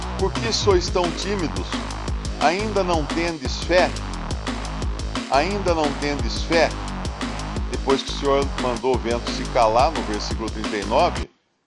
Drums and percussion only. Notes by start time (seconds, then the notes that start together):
0.02 closed hi-hat
0.19 kick, closed hi-hat, high tom, ride bell
0.36 snare, closed hi-hat, mid tom
0.45 kick, snare
0.54 closed hi-hat, ride bell
0.62 mid tom
0.71 kick, closed hi-hat
0.88 kick, closed hi-hat, ride bell
1.05 snare, closed hi-hat
1.22 closed hi-hat, ride bell
1.39 closed hi-hat
1.56 kick, closed hi-hat, ride bell
1.74 snare, closed hi-hat
1.91 closed hi-hat, ride bell
2.08 kick, closed hi-hat
2.25 kick, closed hi-hat, ride bell
2.42 snare, closed hi-hat
2.59 open hi-hat, ride bell
2.76 closed hi-hat
2.94 kick, closed hi-hat, ride bell
3.11 snare, closed hi-hat
3.28 closed hi-hat, ride bell
3.45 kick, closed hi-hat
3.62 kick, closed hi-hat, ride bell
3.79 snare, closed hi-hat
3.96 closed hi-hat, ride bell
4.14 closed hi-hat
4.31 kick, closed hi-hat, ride bell
4.48 snare, closed hi-hat
4.65 closed hi-hat, ride bell
4.82 kick, closed hi-hat
4.99 kick, closed hi-hat, ride bell
5.16 snare, closed hi-hat
5.34 open hi-hat, ride bell
5.51 closed hi-hat
5.68 kick, closed hi-hat, ride bell
5.85 snare, closed hi-hat
6.02 closed hi-hat, ride bell
6.19 kick, closed hi-hat
6.36 kick, closed hi-hat, ride bell
6.54 snare, closed hi-hat
6.71 closed hi-hat, ride bell
6.88 closed hi-hat
7.05 kick, closed hi-hat, ride bell
7.22 snare, closed hi-hat
7.39 closed hi-hat, ride bell
7.56 kick, closed hi-hat
7.74 kick, closed hi-hat, ride bell
7.91 snare, closed hi-hat
8.08 open hi-hat, ride bell
8.25 closed hi-hat
8.42 kick, closed hi-hat, ride bell
8.59 snare, closed hi-hat
8.77 closed hi-hat, ride bell
8.94 kick, closed hi-hat
9.11 kick, closed hi-hat, ride bell
9.28 snare, closed hi-hat
9.45 closed hi-hat, ride bell
9.62 closed hi-hat
9.79 kick, closed hi-hat, ride bell
9.97 snare, closed hi-hat
10.14 closed hi-hat, ride bell
10.31 kick, closed hi-hat
10.48 kick, closed hi-hat, ride bell
10.65 snare, closed hi-hat
10.82 open hi-hat, ride bell
10.99 closed hi-hat
11.16 kick, snare, closed hi-hat, ride bell